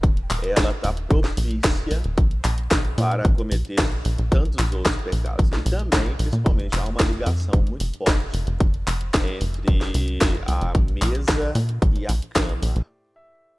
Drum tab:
HH |xxoxxxoxxxoxxxox|xxoxxxoxxxoxxxox|xxoxxxoxxxoxxxox|xxoxxxoxxxoxxxox|
CP |--x-x-------x---|--x-x-------x---|--x-x-------x---|--x-x-------x---|
SD |----o----o--o---|----o-------o---|----o----o--o---|----o-------o---|
BD |o---o---o---o---|o---o---o---o---|o---o---o---o---|o---o---o---o---|

HH |xxoxxxoxxxoxxxox|xxoxxxoxxxoxxxox|
CP |--x-x-------x---|--x-x-------x---|
SD |----o----o--o---|----o-------o---|
BD |o---o---o---o---|o---o---o---o---|